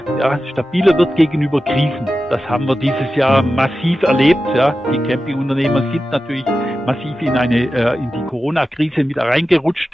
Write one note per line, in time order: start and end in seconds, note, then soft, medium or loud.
0.00 0.11 A#2 soft
0.00 0.11 F4 soft
0.00 0.11 D5 medium
0.06 2.44 C3 soft
0.06 0.80 D#4 medium
0.06 0.85 C5 medium
0.81 0.89 F5 soft
0.89 1.67 C4 soft
0.89 1.67 D#4 soft
0.89 1.66 G4 soft
0.89 1.71 D#5 medium
1.66 2.46 C4 soft
1.66 2.46 D#4 soft
1.66 2.06 C5 medium
1.66 2.09 F5 medium
2.07 2.84 G#4 soft
2.07 2.85 D#5 medium
2.49 4.82 G#2 soft
2.87 4.02 G4 medium
2.87 4.09 D#5 medium
3.28 4.04 G#3 soft
3.28 4.04 A#3 soft
3.28 4.04 C4 soft
4.06 4.84 G#3 soft
4.06 4.84 A#3 soft
4.06 4.84 C4 soft
4.06 4.43 C5 medium
4.06 4.43 G#5 medium
4.45 4.83 D#4 soft
4.45 4.86 C5 medium
4.84 5.64 A#2 medium
4.84 5.63 D#4 medium
4.84 5.68 A#4 medium
5.64 7.25 A#2 medium
5.64 6.43 F4 medium
5.64 6.49 D5 medium
6.46 7.26 G#3 soft
6.46 7.26 A#3 soft
6.46 7.26 D4 soft
6.46 7.25 G#4 medium
6.46 7.24 F5 medium
7.26 8.29 D#2 soft
7.26 8.29 G4 soft
7.26 8.29 D#5 medium
8.12 8.29 G3 soft
8.12 8.29 A#3 soft
8.12 8.29 D#4 soft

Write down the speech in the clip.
Ja, stabiler wird gegenüber Krisen. Das haben wir dieses Jahr mhm. massiv erlebt. Ja, die Campingunternehmer sind natürlich massiv in eine äh, in die Corona-Krise mit reingerutscht.